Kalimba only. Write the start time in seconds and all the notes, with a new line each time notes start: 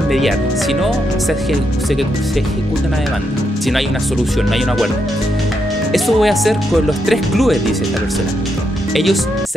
0.01 G#3
0.31 D#4
0.62 G#3
0.93 C#4
1.23 G#3
1.53 C#4
1.84 G#3
2.14 D#4
2.45 G#3
2.76 C#4
3.07 G#3
3.37 G#3
3.68 C#4
3.99 G#3
4.29 G#3
4.60 C#4
4.91 G#3
5.22 D#4
5.52 G#3
5.82 C#4
6.13 G#3
6.44 C#4
6.74 G3
7.05 D#4
7.35 G3
7.66 C#4
7.97 G3
8.27 C#4
8.58 G3
8.88 D#4
9.19 G#3